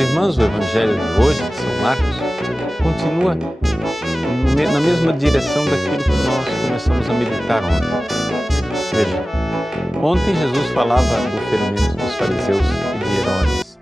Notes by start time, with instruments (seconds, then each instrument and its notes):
Already playing: tuba F#1, alto saxophone A3, trumpet C#5
0.16 tuba G#1, euphonium F#3, trombone D4
0.36 tuba A1, alto saxophone E3, trumpet A4, davul low
0.48 alto saxophone G#3, trumpet B4
0.56 euphonium A3, alto saxophone A3, trombone C#4, trumpet C#5, davul high
0.76 tuba F#1, alto saxophone A3, trumpet E5, davul high
0.81 alto saxophone C#4, trumpet D5
0.85 alto saxophone B3, davul high
0.89 alto saxophone A3, trumpet C#5
0.97 euphonium A3, alto saxophone B3, trombone C#4, trumpet D5, davul high
1.08 davul high
1.17 tuba E1, alto saxophone G#3, trumpet C#5, davul low
1.38 euphonium G#3, trombone B3, trumpet B4, davul high
1.42 alto saxophone G#3
1.50 alto saxophone F#3, trumpet A4
1.58 tuba B1, alto saxophone G#3, trumpet B4, davul high
1.70 davul high
1.78 euphonium G#3, trombone B3, davul high
1.89 davul high
1.98 tuba B1, alto saxophone D3, trumpet G#4, davul low
2.11 alto saxophone D3, trumpet F#4
2.19 euphonium F#3, alto saxophone F#3, trombone D4, trumpet A4, davul high
2.38 tuba B1, alto saxophone F#3, trumpet C#5, davul high
2.48 alto saxophone A3, trumpet C#5, davul high
2.53 alto saxophone G#3, trumpet B4
2.59 euphonium F#3, trombone D4, davul high
2.66 alto saxophone G#3, trumpet B4, davul high
2.79 tuba A1, trumpet A4, davul low
2.84 alto saxophone E3
3.00 euphonium E3, trombone C#4, davul high
3.21 tuba E2, davul high
3.32 davul high
3.41 euphonium E3, trombone C#4, davul high
3.61 tuba A1, trumpet G#4, davul low
3.73 trumpet F#4
3.77 trombone C#4, trumpet F#4
3.82 euphonium E3, trumpet A4, davul high
4.02 tuba E2, trumpet C#5, davul high
4.13 trumpet B4, davul high
4.23 euphonium E3, trombone C#4, trumpet A4, davul high
4.33 davul high
4.43 tuba E1, trumpet G#4, davul low
4.56 trumpet A4
4.63 euphonium G#3, trombone E4, trumpet B4, davul high
4.69 trumpet C#5
4.78 trumpet B4
4.84 tuba B1, davul high
4.95 davul high
5.05 euphonium G#3, trombone E4, davul high
5.14 davul high
5.24 tuba B1, trumpet D5, davul low
5.37 trumpet E5
5.46 euphonium F#3, trombone D4, trumpet D5, davul high
5.65 tuba F#2, trumpet C#5, davul high
5.77 davul high
5.86 euphonium F#3, trombone D4, trumpet B4, davul high
5.98 trumpet C#5
6.06 tuba D2, alto saxophone F#3, trumpet B4, davul low
6.26 alto saxophone F#3, euphonium F#3, trombone D4, trumpet A4, davul high
6.38 alto saxophone E3, trumpet G#4
6.47 tuba A1, alto saxophone F#3, trumpet A4, davul high
6.57 davul high
6.66 alto saxophone D3, euphonium F#3, trombone D4, trumpet F#4, davul high
6.86 tuba A1, alto saxophone E3, trumpet G#4, davul low
6.98 alto saxophone D3, trumpet F#4
7.06 alto saxophone F#3, euphonium A3, trombone C#4, trumpet A4, davul high
7.26 tuba F#1, alto saxophone A3, trumpet C#5, davul high
7.37 alto saxophone G#3, trumpet B4, davul high
7.47 alto saxophone A3, euphonium A3, trombone C#4, trumpet C#5, davul high
7.58 alto saxophone B3, trumpet D5, davul high
7.68 tuba E1, alto saxophone B3, trumpet E5, davul low
7.79 alto saxophone B3, trumpet D5
7.88 euphonium G#3, trombone B3, davul high
8.00 alto saxophone A3, trumpet C#5
8.08 tuba A1, alto saxophone B3, trumpet D5, davul high
8.20 davul high
8.29 euphonium G#3, alto saxophone A3, trombone B3, trumpet C#5, davul high
8.40 davul high
8.49 tuba B1, alto saxophone D3, trumpet G#4, davul low
8.62 alto saxophone D3, trumpet F#4
8.70 alto saxophone F#3, euphonium F#3, trombone D4, trumpet A4, davul high
8.92 tuba F#2, alto saxophone F#3, trumpet C#5, davul high
9.03 alto saxophone G#3, trumpet B4, davul high
9.11 alto saxophone F#3, euphonium F#3, trombone D4, trumpet A4, davul high
9.19 alto saxophone G#3, trumpet B4
9.24 alto saxophone E3, trumpet A4, davul high
9.32 tuba A1, davul low
9.52 euphonium E3, trombone C#4, davul high
9.64 davul high
9.72 tuba F1, davul high
9.93 euphonium E3, trombone C#4, davul high
10.04 davul high
10.13 tuba E1, alto saxophone G#4, trumpet B4, davul low
10.24 davul high
10.34 euphonium G#3, trombone B3, alto saxophone F#4, trumpet A4, davul high
10.44 alto saxophone G#4, trumpet B4
10.53 tuba B1, alto saxophone G#4, trumpet C#5, davul high
10.58 alto saxophone G#4, trumpet B4
10.65 alto saxophone A4, trumpet C#5, davul high
10.74 euphonium G#3, trombone B3, alto saxophone G#4, trumpet B4, davul high
10.84 alto saxophone F#4, trumpet A4
10.95 tuba E1, alto saxophone E4, trumpet G#4, davul low
11.08 davul high
11.16 euphonium G#3, trombone B3, alto saxophone D#4, trumpet F#4, davul high
11.23 alto saxophone F#4, trumpet G#4 A4
11.28 alto saxophone E4
11.36 tuba B1, alto saxophone G#4, trumpet B4, davul high
11.48 davul high
11.58 euphonium G#3, trombone B3, davul high
11.77 tuba E1, trumpet B4, davul low
11.81 alto saxophone G#4
11.91 davul high
11.98 euphonium G#3, trombone B3, alto saxophone F#4, trumpet A4, davul high
12.10 alto saxophone E4, trumpet G#4
12.19 tuba B1, alto saxophone B3, trumpet F#4, davul high
12.30 alto saxophone E4, trumpet G#4, davul high
12.39 euphonium G#3, trombone B3, davul high
12.50 alto saxophone F#4, trumpet A4
12.60 tuba E1, alto saxophone B3, trumpet F#4, davul low
12.71 alto saxophone E4, trumpet G#4
12.81 euphonium G#3, trombone B3, davul high
12.91 alto saxophone F#4, trumpet A4, davul high
13.01 tuba B1, trumpet B4, davul high
13.06 alto saxophone G#4
13.13 davul high
13.22 euphonium G#3, trombone B3, alto saxophone B4, trumpet D#5, davul high
13.33 davul high
13.41 tuba F#1, trumpet B4, davul low
13.47 alto saxophone F#4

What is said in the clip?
irmãs, o Evangelho de hoje, de São Marcos, continua na mesma direção daquilo que nós começamos a meditar ontem. Veja, ontem Jesus falava do fermento dos fariseus e de Herodes,